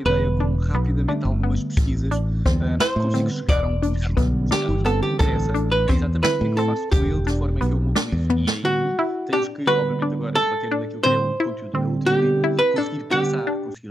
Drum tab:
HH |----------|x-x-x-x-x-|x-x-x-x-x-|x-x-x-x-x-|
SD |----------|----o-o-o-|------o---|------o---|
T1 |----------|----------|----------|----------|
BD |----------|o---o-----|o---o-----|o---o-----|

HH |x-x-x-x---|----------|----------|----------|
SD |--o---o--o|----------|----------|----------|
T1 |--------o-|----------|----------|----------|
BD |o---------|----------|----------|----------|